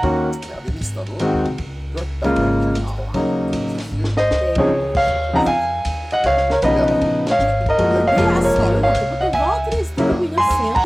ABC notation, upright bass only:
X:1
M:4/4
L:1/8
Q:"Swing" 1/4=155
K:Db
V:1 name="Upright bass" clef=bass
E,,2- (3E,, D,, =A,,, _A,,,2- (3A,,, E,, C,, | D,,4 A,,,4 | E,,2 =A,,,2 _A,,,2 =D,,2 | D,,2 E,,2 F,,2 E,,2 |
D,,2 _C,,2 B,,,2 A,,,2 | G,,,2 F,,,2 A,,,2 C,,2 | D,,2 E,,2 G,,2 =E,,2 |]